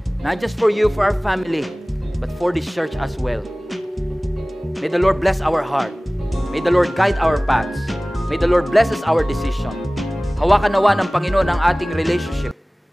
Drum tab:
CC |----------------|----------------|----------------|x---------------|
HH |x-x-x-x-x-x-x-x-|x-x-x-x-x-x-x-x-|x-x-xxx-x-xxx-x-|xxxxxxxxxxxxxxox|
CP |----x-------x---|----x-------x---|----x-------x---|----x-------x---|
SD |----o-------o---|----o-------o---|----o-------o---|----o-------o---|
BD |o-----o-o-----oo|o-----o-o-----o-|o-----o-o-----oo|o-----o-o-----o-|

CC |----------------|----------------|
HH |xxxxxxxxxxxxxxox|xxxxxxxxxxxxxxox|
CP |----x-------x---|----x-------x---|
SD |----o-------o---|----o-------o---|
BD |o-----o-o-----oo|o-----o-o-----o-|